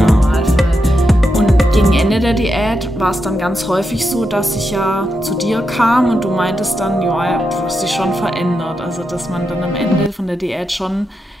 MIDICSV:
0, 0, Header, 1, 8, 480
1, 0, Start_track
1, 0, Key_signature, -3, "minor"
1, 0, Tempo, 504202
1, 79, Time_signature, 4, 2, 24, 8
1, 9578, End_track
2, 0, Start_track
2, 0, Title_t, "Bansuri"
2, 0, Program_c, 0, 73
2, 5846, Note_on_c, 0, 75, 90
2, 6325, Note_on_c, 0, 77, 87
2, 6340, Note_off_c, 0, 75, 0
2, 6805, Note_on_c, 0, 82, 88
2, 6820, Note_off_c, 0, 77, 0
2, 6838, Note_on_c, 0, 79, 96
2, 6848, Note_off_c, 0, 82, 0
2, 7041, Note_on_c, 0, 77, 95
2, 7055, Note_off_c, 0, 79, 0
2, 7520, Note_on_c, 0, 79, 97
2, 7535, Note_off_c, 0, 77, 0
2, 7760, Note_off_c, 0, 79, 0
2, 9578, End_track
3, 0, Start_track
3, 0, Title_t, "Handpan"
3, 0, Program_c, 1, 114
3, 80, Note_on_c, 1, 60, 83
3, 152, Note_off_c, 1, 60, 0
3, 320, Note_on_c, 1, 67, 75
3, 441, Note_off_c, 1, 67, 0
3, 696, Note_on_c, 1, 67, 75
3, 752, Note_off_c, 1, 67, 0
3, 934, Note_on_c, 1, 65, 77
3, 1029, Note_off_c, 1, 65, 0
3, 1173, Note_on_c, 1, 63, 80
3, 1268, Note_off_c, 1, 63, 0
3, 1278, Note_on_c, 1, 65, 77
3, 1402, Note_off_c, 1, 65, 0
3, 1413, Note_on_c, 1, 65, 77
3, 1514, Note_off_c, 1, 65, 0
3, 1653, Note_on_c, 1, 67, 100
3, 1748, Note_off_c, 1, 67, 0
3, 1893, Note_on_c, 1, 67, 76
3, 1993, Note_off_c, 1, 67, 0
3, 1999, Note_on_c, 1, 60, 77
3, 2072, Note_off_c, 1, 60, 0
3, 2238, Note_on_c, 1, 67, 73
3, 2360, Note_off_c, 1, 67, 0
3, 2612, Note_on_c, 1, 67, 72
3, 2670, Note_off_c, 1, 67, 0
3, 2854, Note_on_c, 1, 65, 73
3, 2949, Note_off_c, 1, 65, 0
3, 3092, Note_on_c, 1, 63, 72
3, 3188, Note_off_c, 1, 63, 0
3, 3197, Note_on_c, 1, 72, 71
3, 3271, Note_off_c, 1, 72, 0
3, 3811, Note_on_c, 1, 65, 72
3, 3907, Note_off_c, 1, 65, 0
3, 3918, Note_on_c, 1, 60, 80
3, 3992, Note_off_c, 1, 60, 0
3, 4157, Note_on_c, 1, 67, 73
3, 4279, Note_off_c, 1, 67, 0
3, 4532, Note_on_c, 1, 67, 71
3, 4590, Note_off_c, 1, 67, 0
3, 4772, Note_on_c, 1, 65, 73
3, 4868, Note_off_c, 1, 65, 0
3, 5013, Note_on_c, 1, 63, 75
3, 5108, Note_off_c, 1, 63, 0
3, 5119, Note_on_c, 1, 72, 74
3, 5192, Note_off_c, 1, 72, 0
3, 5734, Note_on_c, 1, 65, 74
3, 5829, Note_off_c, 1, 65, 0
3, 5840, Note_on_c, 1, 60, 79
3, 5913, Note_off_c, 1, 60, 0
3, 6079, Note_on_c, 1, 67, 72
3, 6201, Note_off_c, 1, 67, 0
3, 6454, Note_on_c, 1, 67, 75
3, 6511, Note_off_c, 1, 67, 0
3, 6692, Note_on_c, 1, 65, 74
3, 6788, Note_off_c, 1, 65, 0
3, 6935, Note_on_c, 1, 63, 74
3, 7029, Note_off_c, 1, 63, 0
3, 7040, Note_on_c, 1, 72, 73
3, 7112, Note_off_c, 1, 72, 0
3, 7654, Note_on_c, 1, 65, 76
3, 7749, Note_off_c, 1, 65, 0
3, 9578, End_track
4, 0, Start_track
4, 0, Title_t, "Analog synth pad"
4, 0, Program_c, 2, 89
4, 0, Note_on_c, 2, 48, 75
4, 0, Note_on_c, 2, 51, 67
4, 0, Note_on_c, 2, 58, 69
4, 0, Note_on_c, 2, 74, 82
4, 1960, Note_off_c, 2, 48, 0
4, 1960, Note_off_c, 2, 51, 0
4, 1960, Note_off_c, 2, 58, 0
4, 1960, Note_off_c, 2, 74, 0
4, 1998, Note_on_c, 2, 51, 69
4, 1998, Note_on_c, 2, 58, 68
4, 1998, Note_on_c, 2, 75, 82
4, 1999, Note_on_c, 2, 48, 77
4, 9578, Note_off_c, 2, 48, 0
4, 9578, Note_off_c, 2, 51, 0
4, 9578, Note_off_c, 2, 58, 0
4, 9578, Note_off_c, 2, 75, 0
4, 9578, End_track
5, 0, Start_track
5, 0, Title_t, "FM bass"
5, 0, Program_c, 3, 39
5, 79, Note_on_c, 3, 36, 99
5, 379, Note_off_c, 3, 36, 0
5, 454, Note_on_c, 3, 36, 84
5, 741, Note_off_c, 3, 36, 0
5, 801, Note_on_c, 3, 36, 96
5, 1100, Note_off_c, 3, 36, 0
5, 1175, Note_on_c, 3, 31, 88
5, 1321, Note_off_c, 3, 31, 0
5, 1414, Note_on_c, 3, 34, 97
5, 1561, Note_off_c, 3, 34, 0
5, 1655, Note_on_c, 3, 36, 103
5, 1942, Note_off_c, 3, 36, 0
5, 9578, End_track
6, 0, Start_track
6, 0, Title_t, "Impact"
6, 0, Program_c, 4, 103
6, 1999, Note_on_c, 4, 60, 70
6, 3919, Note_off_c, 4, 60, 0
6, 9578, End_track
7, 0, Start_track
7, 0, Title_t, "Swell"
7, 0, Program_c, 5, 103
7, 8719, Note_on_c, 5, 60, 75
7, 9578, Note_off_c, 5, 60, 0
7, 9578, End_track
8, 0, Start_track
8, 0, Title_t, "Drums"
8, 79, Note_on_c, 9, 36, 118
8, 80, Note_on_c, 9, 42, 72
8, 85, Note_on_c, 9, 82, 93
8, 174, Note_off_c, 9, 36, 0
8, 175, Note_off_c, 9, 42, 0
8, 181, Note_off_c, 9, 82, 0
8, 207, Note_on_c, 9, 63, 93
8, 214, Note_on_c, 9, 42, 49
8, 220, Note_on_c, 9, 82, 51
8, 303, Note_off_c, 9, 63, 0
8, 309, Note_off_c, 9, 42, 0
8, 315, Note_off_c, 9, 82, 0
8, 325, Note_on_c, 9, 82, 52
8, 420, Note_off_c, 9, 82, 0
8, 452, Note_on_c, 9, 64, 83
8, 454, Note_on_c, 9, 42, 33
8, 460, Note_on_c, 9, 82, 95
8, 547, Note_off_c, 9, 64, 0
8, 550, Note_off_c, 9, 42, 0
8, 555, Note_off_c, 9, 82, 0
8, 559, Note_on_c, 9, 36, 108
8, 559, Note_on_c, 9, 37, 109
8, 559, Note_on_c, 9, 42, 72
8, 564, Note_on_c, 9, 82, 51
8, 654, Note_off_c, 9, 36, 0
8, 654, Note_off_c, 9, 37, 0
8, 654, Note_off_c, 9, 42, 0
8, 660, Note_off_c, 9, 82, 0
8, 695, Note_on_c, 9, 42, 33
8, 700, Note_on_c, 9, 82, 54
8, 790, Note_off_c, 9, 42, 0
8, 795, Note_off_c, 9, 82, 0
8, 797, Note_on_c, 9, 64, 82
8, 805, Note_on_c, 9, 82, 90
8, 892, Note_off_c, 9, 64, 0
8, 900, Note_off_c, 9, 82, 0
8, 936, Note_on_c, 9, 42, 32
8, 941, Note_on_c, 9, 82, 51
8, 1031, Note_off_c, 9, 42, 0
8, 1036, Note_off_c, 9, 82, 0
8, 1039, Note_on_c, 9, 36, 118
8, 1040, Note_on_c, 9, 42, 70
8, 1042, Note_on_c, 9, 63, 62
8, 1046, Note_on_c, 9, 82, 53
8, 1134, Note_off_c, 9, 36, 0
8, 1136, Note_off_c, 9, 42, 0
8, 1138, Note_off_c, 9, 63, 0
8, 1141, Note_off_c, 9, 82, 0
8, 1174, Note_on_c, 9, 37, 60
8, 1174, Note_on_c, 9, 42, 32
8, 1179, Note_on_c, 9, 82, 52
8, 1269, Note_off_c, 9, 37, 0
8, 1269, Note_off_c, 9, 42, 0
8, 1274, Note_off_c, 9, 82, 0
8, 1279, Note_on_c, 9, 63, 85
8, 1284, Note_on_c, 9, 82, 94
8, 1374, Note_off_c, 9, 63, 0
8, 1379, Note_off_c, 9, 82, 0
8, 1414, Note_on_c, 9, 36, 79
8, 1414, Note_on_c, 9, 42, 32
8, 1419, Note_on_c, 9, 82, 52
8, 1509, Note_off_c, 9, 36, 0
8, 1509, Note_off_c, 9, 42, 0
8, 1514, Note_off_c, 9, 82, 0
8, 1519, Note_on_c, 9, 36, 115
8, 1520, Note_on_c, 9, 37, 108
8, 1520, Note_on_c, 9, 42, 66
8, 1525, Note_on_c, 9, 82, 91
8, 1614, Note_off_c, 9, 36, 0
8, 1615, Note_off_c, 9, 37, 0
8, 1615, Note_off_c, 9, 42, 0
8, 1620, Note_off_c, 9, 82, 0
8, 1653, Note_on_c, 9, 63, 88
8, 1654, Note_on_c, 9, 42, 33
8, 1659, Note_on_c, 9, 82, 52
8, 1748, Note_off_c, 9, 63, 0
8, 1749, Note_off_c, 9, 42, 0
8, 1752, Note_on_c, 9, 64, 107
8, 1754, Note_off_c, 9, 82, 0
8, 1755, Note_on_c, 9, 63, 105
8, 1765, Note_on_c, 9, 82, 89
8, 1847, Note_off_c, 9, 64, 0
8, 1851, Note_off_c, 9, 63, 0
8, 1860, Note_off_c, 9, 82, 0
8, 1894, Note_on_c, 9, 42, 47
8, 1899, Note_on_c, 9, 82, 51
8, 1989, Note_off_c, 9, 42, 0
8, 1995, Note_off_c, 9, 82, 0
8, 2239, Note_on_c, 9, 46, 91
8, 2334, Note_off_c, 9, 46, 0
8, 2717, Note_on_c, 9, 46, 91
8, 2812, Note_off_c, 9, 46, 0
8, 3197, Note_on_c, 9, 46, 91
8, 3292, Note_off_c, 9, 46, 0
8, 3445, Note_on_c, 9, 82, 86
8, 3540, Note_off_c, 9, 82, 0
8, 3677, Note_on_c, 9, 46, 90
8, 3683, Note_on_c, 9, 82, 85
8, 3773, Note_off_c, 9, 46, 0
8, 3778, Note_off_c, 9, 82, 0
8, 3820, Note_on_c, 9, 82, 49
8, 3915, Note_off_c, 9, 82, 0
8, 3924, Note_on_c, 9, 82, 92
8, 4019, Note_off_c, 9, 82, 0
8, 4058, Note_on_c, 9, 82, 52
8, 4153, Note_off_c, 9, 82, 0
8, 4159, Note_on_c, 9, 46, 88
8, 4254, Note_off_c, 9, 46, 0
8, 4298, Note_on_c, 9, 82, 93
8, 4394, Note_off_c, 9, 82, 0
8, 4404, Note_on_c, 9, 82, 51
8, 4499, Note_off_c, 9, 82, 0
8, 4538, Note_on_c, 9, 82, 53
8, 4633, Note_off_c, 9, 82, 0
8, 4639, Note_on_c, 9, 46, 86
8, 4644, Note_on_c, 9, 82, 94
8, 4734, Note_off_c, 9, 46, 0
8, 4739, Note_off_c, 9, 82, 0
8, 4779, Note_on_c, 9, 82, 52
8, 4874, Note_off_c, 9, 82, 0
8, 4884, Note_on_c, 9, 82, 54
8, 4979, Note_off_c, 9, 82, 0
8, 5018, Note_on_c, 9, 82, 53
8, 5114, Note_off_c, 9, 82, 0
8, 5119, Note_on_c, 9, 46, 89
8, 5124, Note_on_c, 9, 82, 94
8, 5214, Note_off_c, 9, 46, 0
8, 5219, Note_off_c, 9, 82, 0
8, 5260, Note_on_c, 9, 82, 51
8, 5355, Note_off_c, 9, 82, 0
8, 5364, Note_on_c, 9, 82, 92
8, 5459, Note_off_c, 9, 82, 0
8, 5500, Note_on_c, 9, 82, 51
8, 5595, Note_off_c, 9, 82, 0
8, 5599, Note_on_c, 9, 46, 90
8, 5604, Note_on_c, 9, 82, 94
8, 5694, Note_off_c, 9, 46, 0
8, 5699, Note_off_c, 9, 82, 0
8, 5740, Note_on_c, 9, 82, 52
8, 5835, Note_off_c, 9, 82, 0
8, 5844, Note_on_c, 9, 82, 90
8, 5939, Note_off_c, 9, 82, 0
8, 5979, Note_on_c, 9, 82, 52
8, 6074, Note_off_c, 9, 82, 0
8, 6080, Note_on_c, 9, 46, 84
8, 6086, Note_on_c, 9, 82, 51
8, 6175, Note_off_c, 9, 46, 0
8, 6181, Note_off_c, 9, 82, 0
8, 6220, Note_on_c, 9, 82, 93
8, 6315, Note_off_c, 9, 82, 0
8, 6324, Note_on_c, 9, 82, 52
8, 6419, Note_off_c, 9, 82, 0
8, 6458, Note_on_c, 9, 82, 54
8, 6553, Note_off_c, 9, 82, 0
8, 6558, Note_on_c, 9, 46, 83
8, 6563, Note_on_c, 9, 82, 92
8, 6653, Note_off_c, 9, 46, 0
8, 6659, Note_off_c, 9, 82, 0
8, 6698, Note_on_c, 9, 82, 51
8, 6793, Note_off_c, 9, 82, 0
8, 6804, Note_on_c, 9, 82, 55
8, 6899, Note_off_c, 9, 82, 0
8, 6940, Note_on_c, 9, 82, 51
8, 7035, Note_off_c, 9, 82, 0
8, 7039, Note_on_c, 9, 46, 88
8, 7045, Note_on_c, 9, 82, 93
8, 7134, Note_off_c, 9, 46, 0
8, 7140, Note_off_c, 9, 82, 0
8, 7179, Note_on_c, 9, 82, 52
8, 7275, Note_off_c, 9, 82, 0
8, 7285, Note_on_c, 9, 82, 90
8, 7380, Note_off_c, 9, 82, 0
8, 7420, Note_on_c, 9, 82, 53
8, 7515, Note_off_c, 9, 82, 0
8, 7520, Note_on_c, 9, 46, 85
8, 7525, Note_on_c, 9, 82, 95
8, 7615, Note_off_c, 9, 46, 0
8, 7620, Note_off_c, 9, 82, 0
8, 7660, Note_on_c, 9, 82, 51
8, 7755, Note_off_c, 9, 82, 0
8, 9335, Note_on_c, 9, 48, 51
8, 9430, Note_off_c, 9, 48, 0
8, 9440, Note_on_c, 9, 47, 78
8, 9535, Note_off_c, 9, 47, 0
8, 9578, End_track
0, 0, End_of_file